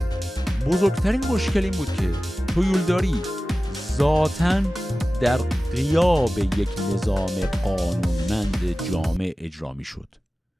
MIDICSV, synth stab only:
0, 0, Header, 1, 2, 480
1, 0, Start_track
1, 0, Tempo, 504202
1, 1888, Time_signature, 4, 2, 24, 8
1, 8725, End_track
2, 0, Start_track
2, 0, Title_t, "Synth stab"
2, 0, Program_c, 0, 62
2, 0, Note_on_c, 0, 51, 72
2, 0, Note_on_c, 0, 56, 71
2, 0, Note_on_c, 0, 65, 85
2, 657, Note_off_c, 0, 51, 0
2, 661, Note_off_c, 0, 56, 0
2, 666, Note_off_c, 0, 65, 0
2, 683, Note_on_c, 0, 51, 96
2, 687, Note_on_c, 0, 56, 94
2, 691, Note_on_c, 0, 65, 106
2, 1139, Note_off_c, 0, 51, 0
2, 1141, Note_off_c, 0, 56, 0
2, 1143, Note_off_c, 0, 65, 0
2, 1158, Note_on_c, 0, 51, 95
2, 1167, Note_on_c, 0, 56, 91
2, 1176, Note_on_c, 0, 65, 104
2, 1857, Note_off_c, 0, 51, 0
2, 1861, Note_off_c, 0, 56, 0
2, 1866, Note_off_c, 0, 65, 0
2, 1878, Note_on_c, 0, 51, 76
2, 1886, Note_on_c, 0, 56, 69
2, 1895, Note_on_c, 0, 65, 84
2, 2577, Note_off_c, 0, 51, 0
2, 2581, Note_off_c, 0, 56, 0
2, 2585, Note_off_c, 0, 65, 0
2, 2603, Note_on_c, 0, 51, 99
2, 2607, Note_on_c, 0, 56, 90
2, 2612, Note_on_c, 0, 65, 103
2, 3059, Note_off_c, 0, 51, 0
2, 3061, Note_off_c, 0, 56, 0
2, 3064, Note_off_c, 0, 65, 0
2, 3078, Note_on_c, 0, 51, 96
2, 3088, Note_on_c, 0, 56, 88
2, 3096, Note_on_c, 0, 65, 110
2, 3777, Note_off_c, 0, 51, 0
2, 3782, Note_off_c, 0, 56, 0
2, 3786, Note_off_c, 0, 65, 0
2, 3798, Note_on_c, 0, 51, 77
2, 3807, Note_on_c, 0, 56, 67
2, 3816, Note_on_c, 0, 65, 80
2, 4497, Note_off_c, 0, 51, 0
2, 4501, Note_off_c, 0, 56, 0
2, 4506, Note_off_c, 0, 65, 0
2, 4523, Note_on_c, 0, 51, 97
2, 4527, Note_on_c, 0, 56, 86
2, 4531, Note_on_c, 0, 65, 106
2, 4979, Note_off_c, 0, 51, 0
2, 4981, Note_off_c, 0, 56, 0
2, 4983, Note_off_c, 0, 65, 0
2, 5000, Note_on_c, 0, 51, 101
2, 5008, Note_on_c, 0, 56, 85
2, 5017, Note_on_c, 0, 65, 110
2, 5698, Note_off_c, 0, 51, 0
2, 5702, Note_off_c, 0, 56, 0
2, 5706, Note_off_c, 0, 65, 0
2, 5718, Note_on_c, 0, 51, 76
2, 5727, Note_on_c, 0, 56, 68
2, 5735, Note_on_c, 0, 65, 81
2, 6416, Note_off_c, 0, 51, 0
2, 6421, Note_off_c, 0, 56, 0
2, 6425, Note_off_c, 0, 65, 0
2, 6443, Note_on_c, 0, 51, 101
2, 6447, Note_on_c, 0, 56, 86
2, 6451, Note_on_c, 0, 65, 103
2, 6899, Note_off_c, 0, 51, 0
2, 6901, Note_off_c, 0, 56, 0
2, 6903, Note_off_c, 0, 65, 0
2, 7051, Note_on_c, 0, 51, 75
2, 7060, Note_on_c, 0, 56, 72
2, 7068, Note_on_c, 0, 67, 86
2, 7617, Note_off_c, 0, 51, 0
2, 7622, Note_off_c, 0, 56, 0
2, 7626, Note_off_c, 0, 67, 0
2, 7639, Note_on_c, 0, 48, 73
2, 7648, Note_on_c, 0, 58, 67
2, 7656, Note_on_c, 0, 63, 82
2, 8337, Note_off_c, 0, 48, 0
2, 8342, Note_off_c, 0, 58, 0
2, 8346, Note_off_c, 0, 63, 0
2, 8363, Note_on_c, 0, 48, 97
2, 8368, Note_on_c, 0, 58, 91
2, 8372, Note_on_c, 0, 63, 109
2, 8725, Note_off_c, 0, 48, 0
2, 8725, Note_off_c, 0, 58, 0
2, 8725, Note_off_c, 0, 63, 0
2, 8725, End_track
0, 0, End_of_file